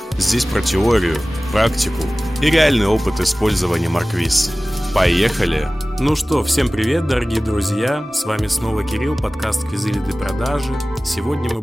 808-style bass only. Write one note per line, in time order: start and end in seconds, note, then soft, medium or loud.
0.12 0.88 B1 loud
0.91 1.64 B1 loud
1.67 2.66 A1 loud
2.70 3.47 A1 loud
3.50 4.22 A2 loud
4.25 5.02 E1 loud
5.05 6.04 E1 loud
6.09 6.58 D2 loud
6.60 7.10 F2 loud
7.11 7.65 D2 loud
7.63 7.86 A2 loud
8.39 8.92 B1 loud
8.91 9.17 D2 loud
9.18 9.72 D2 loud
9.70 9.93 B2 medium
9.94 10.93 A1 loud
10.97 11.54 E2 loud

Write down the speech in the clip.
Здесь про теорию, практику и реальный опыт использования Марквиз. Поехали! Ну что, всем привет, дорогие друзья! С вами снова Кирилл, подкаст «Квизы лиды продажи». Сегодня мы